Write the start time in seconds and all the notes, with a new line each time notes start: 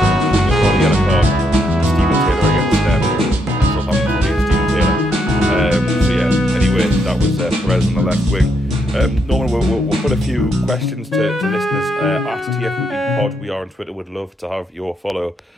Already playing: F#2 F#3 F#4
0.01 G#1 F#3 B3 D#4 F#4 G#4 A#4, closed hi-hat, high conga, shekere
0.17 D#3, muted clean electric guitar stroke, snare, closed hi-hat
0.21 shekere
0.31 F#1, muted clean electric guitar stroke, snare, closed hi-hat, shekere
0.48 G#2 B2 G#3 G#4, kick, closed hi-hat, shekere
0.61 G#1 F#3 B3 D#4 F#4 G#4 A#4, snare, closed hi-hat, high conga, shekere
0.77 D#2 D#3, muted clean electric guitar stroke, snare, closed hi-hat, high conga, shekere
0.92 F#1 F#2 F#3 F#4, muted clean electric guitar stroke, closed hi-hat, high conga, shekere
1.08 B2 B3 D#4 G#4, closed hi-hat, shekere
1.22 C#2 E2 C#3 E3 B3 E4 G#4 B4 D#5, kick, closed hi-hat, high conga, low conga, shekere
1.39 muted clean electric guitar stroke, closed hi-hat, shekere
1.52 E3, muted clean electric guitar stroke, kick, snare, closed hi-hat, high conga, shekere
1.68 E2, shekere
1.80 B2 E3 F#3 D#4 E4 F#4 B4, muted clean electric guitar stroke, closed hi-hat, high conga, shekere
1.98 E4 G#4, kick, closed hi-hat, high conga, shekere
2.11 C#3 B3 E4 G#4, open hi-hat, high conga, low conga, shekere
2.27 G#2 G#3 G#4, muted clean electric guitar stroke, kick, shekere
2.41 G#1 D#3 F#3 B3 D#4 F#4 G#4 A#4, snare, closed hi-hat, high conga, shekere
2.58 C#3, muted clean electric guitar stroke, closed hi-hat, shekere
2.71 G#1, muted clean electric guitar stroke, snare, closed hi-hat, high conga, shekere
2.87 B2, kick, snare, closed hi-hat, high conga, shekere
3.00 F#3 B3 D#4 F#4 G#4 A#4, snare, closed hi-hat, low conga, shekere
3.17 C#3, muted clean electric guitar stroke, snare, closed hi-hat, low conga, shekere
3.30 muted clean electric guitar stroke, kick, closed hi-hat, low conga, shekere
3.47 B2 B3 D#4 G#4, closed hi-hat, low conga, shekere
3.60 C#2 C#3 E3 D#4 G#4, muted clean electric guitar stroke, kick, closed hi-hat, high conga, low conga, shekere
3.76 muted clean electric guitar stroke, shekere
3.90 B2 C#5, muted clean electric guitar stroke, snare, closed hi-hat, high conga, shekere
4.06 B3 D#4 E4 G#4 B4, shekere
4.20 G#4, muted clean electric guitar stroke, kick, snare, closed hi-hat, high conga, shekere
4.37 kick, high conga, shekere
4.49 C#2 E3 B3 D#4, muted clean electric guitar stroke, kick, closed hi-hat, high conga, low conga, shekere
4.66 C#2 D#4 E4 B4, muted clean electric guitar stroke, closed hi-hat, shekere
4.80 E3 F#3 B3 D#4 G#4, kick, closed hi-hat, shekere
4.96 D#3, muted clean electric guitar stroke, shekere
5.10 F#4, muted clean electric guitar stroke, muted fingered electric bass stroke, snare, closed hi-hat, shekere
5.26 C#2 B2 B3 D#4 E4 G#4, snare, closed hi-hat, shekere
5.40 E3 B3 D#4 F#4 G#4, closed hi-hat, high conga, shekere
5.57 C#2 D#3, muted clean electric guitar stroke, high conga, shekere
5.70 B1 B3, muted clean electric guitar stroke, closed hi-hat, high conga, shekere
5.87 B2 D#4 E4 B4, snare, closed hi-hat, shekere
6.00 B1 C#3, kick, closed hi-hat, high conga, low conga, shekere
6.18 shekere
6.30 D#3, closed hi-hat, high conga, shekere
6.48 snare, closed hi-hat, shekere
6.60 F#3, kick, closed hi-hat, shekere
6.78 snare, high conga, shekere
6.90 B1 C#3, kick, snare, open hi-hat, high conga, low conga, shekere
7.07 B1, closed hi-hat, shekere
7.20 D#3, kick, closed hi-hat, high conga, shekere
7.37 C#3, snare, shekere
7.50 muted fingered electric bass stroke, snare, closed hi-hat, shekere
7.67 B1 B2, snare, shekere
7.81 closed hi-hat, high conga, shekere
7.97 B1 C#3, high conga, shekere
8.10 A#1, open hi-hat, high conga, shekere
8.27 B2, kick, closed hi-hat, shekere
8.40 C#2 C#3, kick, closed hi-hat
8.70 B2, snare, closed hi-hat
8.87 snare
8.99 C#3, kick, closed hi-hat
9.17 kick
9.30 C#2 E3, kick, closed hi-hat
9.46 C#2, closed hi-hat
9.61 F#3, kick, snare, closed hi-hat
9.77 D#3
9.90 muted fingered electric bass stroke, snare, closed hi-hat
10.07 C#2 B2, closed hi-hat
10.21 closed hi-hat
10.37 C#2 D#3
10.51 B1, closed hi-hat
10.68 B2, closed hi-hat
10.81 C#3
11.12 D#3 C#5
11.29 B4
11.41 F#3 G#4
11.71 C#3
12.01 D#3
12.17 C#3
12.31 F#4
12.47 B2
12.62 F#4
12.78 C#3
12.91 C#4
13.07 B2
13.20 C#3